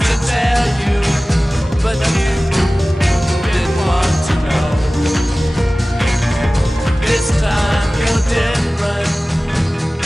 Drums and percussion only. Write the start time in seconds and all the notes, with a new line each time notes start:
0.01 kick, closed hi-hat
0.12 closed hi-hat
0.22 open hi-hat
0.33 closed hi-hat
0.44 kick, closed hi-hat
0.54 closed hi-hat
0.65 open hi-hat
0.76 closed hi-hat
0.86 kick, closed hi-hat
0.97 closed hi-hat
1.08 open hi-hat
1.19 closed hi-hat
1.29 kick, closed hi-hat
1.40 open hi-hat
1.51 open hi-hat
1.62 closed hi-hat
1.72 kick, closed hi-hat
1.83 closed hi-hat
1.94 open hi-hat
2.04 closed hi-hat
2.15 kick, closed hi-hat
2.26 closed hi-hat
2.37 open hi-hat
2.47 closed hi-hat
2.58 kick, clap, closed hi-hat
2.69 closed hi-hat
2.79 open hi-hat
2.90 closed hi-hat
3.01 kick, open hi-hat
3.12 closed hi-hat
3.22 open hi-hat
3.33 closed hi-hat
3.44 kick, clap, closed hi-hat
3.54 closed hi-hat
3.65 open hi-hat
3.76 closed hi-hat
3.86 kick, closed hi-hat
3.97 closed hi-hat
4.08 open hi-hat
4.19 closed hi-hat
4.29 kick, clap, closed hi-hat
4.40 closed hi-hat
4.51 open hi-hat
4.61 closed hi-hat
4.72 kick, closed hi-hat
4.83 clap, open hi-hat
4.94 open hi-hat
5.04 closed hi-hat
5.15 kick, clap, closed hi-hat
5.26 closed hi-hat
5.37 open hi-hat
5.47 closed hi-hat
5.58 kick, closed hi-hat
5.69 closed hi-hat
5.79 open hi-hat
5.90 closed hi-hat
6.01 kick, clap, closed hi-hat
6.11 closed hi-hat
6.22 open hi-hat
6.33 closed hi-hat
6.44 kick, open hi-hat
6.54 closed hi-hat
6.65 open hi-hat
6.76 closed hi-hat
6.87 kick, clap, closed hi-hat
6.97 closed hi-hat
7.08 open hi-hat
7.19 closed hi-hat
7.29 kick, closed hi-hat
7.40 closed hi-hat
7.51 open hi-hat
7.62 closed hi-hat
7.72 kick, clap, closed hi-hat
7.83 closed hi-hat
7.94 open hi-hat
8.04 closed hi-hat
8.15 kick, closed hi-hat
8.26 clap, open hi-hat
8.37 kick, open hi-hat
8.47 closed hi-hat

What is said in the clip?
to tell you, but you didn't want to know. This time you're different,